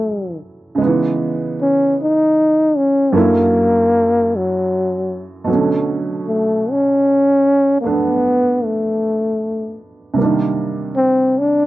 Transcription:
0.00 0.79 A2 soft
0.00 0.79 E3 soft
0.00 0.80 F#3 soft
0.00 0.38 A3 medium
0.00 0.80 B3 soft
0.00 0.80 C#4 soft
0.00 0.81 E4 soft
0.00 0.81 G#4 soft
0.00 0.81 A4 soft
0.75 3.12 C#3 soft
0.75 3.13 G#3 soft
0.82 3.15 B3 soft
0.82 3.16 D#4 soft
0.86 3.17 E3 soft
1.61 1.96 C#4 medium
2.02 2.79 D#4 medium
2.77 3.18 C#4 medium
3.12 5.47 F#2 soft
3.12 5.46 F#3 soft
3.12 5.49 A#3 soft
3.12 5.48 A4 soft
3.17 4.38 A#3 medium
3.17 5.50 D4 soft
3.17 5.50 E4 medium
4.37 5.31 F#3 medium
5.44 10.15 B2 soft
5.44 10.16 F#3 soft
5.50 7.82 A3 soft
5.50 10.19 C#4 soft
5.55 10.20 D3 soft
6.28 6.72 A3 medium
6.71 7.80 C#4 medium
7.81 10.17 A3 soft
7.81 7.91 A#3 soft
7.85 10.18 B3 soft
7.85 8.66 B3 medium
7.85 10.19 D4 soft
8.65 9.79 A3 medium
10.14 11.66 C3 soft
10.14 11.66 G3 soft
10.18 11.66 A#3 soft
10.18 11.66 D4 soft
10.24 11.66 D#3 soft
10.96 11.41 C4 medium
11.39 11.66 D4 medium

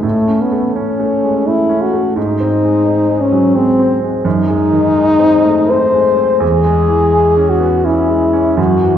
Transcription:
0.03 2.12 A2 soft
0.03 0.43 A3 medium
0.28 0.66 C#4 soft
0.41 0.75 B3 soft
0.52 0.90 A3 soft
0.76 1.48 C#4 medium
0.76 1.14 C#4 soft
1.00 1.37 A3 soft
1.23 1.47 G#3 soft
1.47 1.84 A3 soft
1.47 1.83 E4 medium
1.69 2.07 C#4 soft
1.82 2.16 F#4 medium
1.93 2.16 A3 soft
2.16 4.21 G#2 soft
2.16 3.22 D#4 medium
2.40 2.77 C4 soft
2.63 3.00 G#3 soft
2.86 3.23 C4 soft
3.09 3.46 G#3 soft
3.21 3.57 C#4 medium
3.32 3.55 F#3 soft
3.55 3.93 G#3 soft
3.55 4.01 C4 medium
3.79 4.16 C4 soft
4.03 4.25 G#3 soft
4.25 6.38 F#2 soft
4.25 5.72 D#4 medium
4.48 4.85 G#3 soft
4.71 5.09 D#3 soft
4.95 5.35 G#3 soft
5.19 5.60 C4 soft
5.45 5.70 A3 soft
5.69 6.08 C4 soft
5.69 6.42 C5 medium
5.93 6.32 G#3 soft
6.17 6.41 C4 soft
6.40 8.53 E2 medium
6.40 7.51 G#4 medium
6.65 7.03 G#3 soft
6.88 7.27 E3 soft
7.12 7.51 G#3 soft
7.37 7.75 C#4 soft
7.49 7.87 F#4 medium
7.60 7.84 B3 soft
7.85 8.24 C#4 soft
7.85 8.57 E4 medium
8.08 8.48 G#3 soft
8.33 8.58 C#4 soft
8.57 8.97 F#2 soft
8.57 8.97 F#4 medium
8.82 8.97 E3 soft

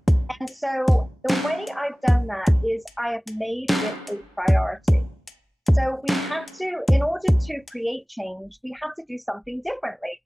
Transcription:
0.08 kick loud
0.08 closed hi-hat medium
0.48 closed hi-hat soft
0.88 kick medium
0.88 closed hi-hat soft
1.29 snare medium
1.29 closed hi-hat medium
1.67 closed hi-hat soft
2.08 kick medium
2.08 closed hi-hat soft
2.47 kick loud
2.47 closed hi-hat medium
2.87 closed hi-hat soft
3.27 closed hi-hat soft
3.68 snare loud
3.68 closed hi-hat medium
4.07 closed hi-hat soft
4.48 kick medium
4.48 closed hi-hat soft
4.88 kick loud
4.88 closed hi-hat medium
5.27 closed hi-hat medium
5.66 kick medium
5.66 closed hi-hat soft
6.08 snare loud
6.08 closed hi-hat medium
6.48 closed hi-hat soft
6.88 kick medium
6.88 closed hi-hat soft
7.28 kick loud
7.28 closed hi-hat medium
7.68 closed hi-hat medium

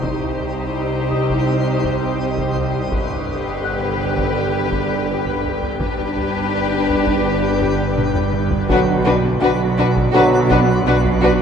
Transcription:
0.01 2.88 C2 medium
0.01 2.88 C3 medium
0.01 2.88 C3 soft
0.01 2.88 G3 medium
0.01 2.74 C4 medium
0.01 2.74 D#4 medium
0.01 2.88 D#4 soft
0.01 2.88 G4 medium
0.01 2.88 C5 medium
0.01 2.88 D#5 medium
0.01 2.88 G5 medium
0.01 taiko medium
0.20 taiko low soft
0.39 taiko low soft
1.11 3.25 D#5 soft
1.11 3.24 D#6 soft
1.11 taiko low soft
1.29 taiko medium
1.84 taiko medium
2.38 taiko medium
2.56 taiko low medium
2.74 taiko low soft
2.91 5.77 G1 medium
2.91 5.80 G1 medium
2.91 5.77 G2 medium
2.91 5.63 D3 medium
2.91 5.77 D3 medium
2.91 5.63 G3 medium
2.91 5.77 B3 medium
2.91 5.77 G4 medium
2.91 5.80 B4 medium
2.91 5.77 B4 medium
2.91 taiko medium
3.10 taiko low soft
3.28 taiko low medium
3.64 5.77 F#5 soft
3.64 5.77 F#6 medium
4.00 taiko low soft
4.18 taiko medium
4.72 taiko medium
5.26 taiko medium
5.44 taiko low medium
5.62 taiko low soft
5.79 8.66 G1 medium
5.79 8.66 G2 medium
5.79 8.66 D3 medium
5.79 8.66 G3 medium
5.79 8.53 B3 medium
5.79 8.53 D4 medium
5.79 8.66 D4 medium
5.79 8.66 G4 medium
5.79 8.66 B4 medium
5.79 8.66 D5 medium
5.79 8.66 G5 medium
5.79 taiko loud
5.98 taiko low soft
6.17 taiko low medium
6.89 taiko low medium
7.07 taiko medium
7.61 taiko medium
7.97 taiko mid medium
8.15 taiko low-mid medium
8.33 taiko mid medium
8.51 taiko low loud
8.68 11.41 B1 medium
8.68 9.34 B1 medium
8.68 9.33 B2 medium
8.68 8.96 D3 medium
8.68 8.95 F#3 medium
8.68 8.96 B3 medium
8.68 8.77 D4 medium
8.68 8.77 F#4 medium
8.68 8.96 F#4 medium
8.68 11.41 B4 medium
8.68 8.79 B4 medium
8.68 11.41 D5 medium
8.68 11.41 F#5 medium
8.68 taiko loud
8.88 taiko low soft
9.04 9.13 D4 medium
9.04 9.12 F#4 medium
9.04 9.15 B4 medium
9.04 taiko low medium
9.41 10.06 B1 medium
9.41 10.06 B2 medium
9.41 9.49 D4 medium
9.41 9.49 F#4 medium
9.41 9.52 B4 medium
9.78 9.86 D4 medium
9.78 9.86 F#4 medium
9.78 9.87 B4 medium
9.78 taiko low medium
9.96 taiko medium
10.13 10.78 B1 loud
10.13 10.78 B2 loud
10.13 10.39 D3 medium
10.13 10.39 F#3 medium
10.13 10.40 B3 medium
10.13 10.23 D4 medium
10.13 10.39 F#4 medium
10.13 10.21 F#4 medium
10.13 10.24 B4 medium
10.50 10.58 D4 medium
10.50 10.58 F#4 medium
10.50 10.59 B4 medium
10.50 taiko medium
10.86 11.41 B1 medium
10.86 11.41 B2 medium
10.86 10.95 D4 medium
10.86 10.95 F#4 medium
10.86 10.96 B4 medium
11.05 taiko medium
11.21 11.31 D4 medium
11.21 11.29 F#4 medium
11.21 11.32 B4 medium
11.21 taiko low medium

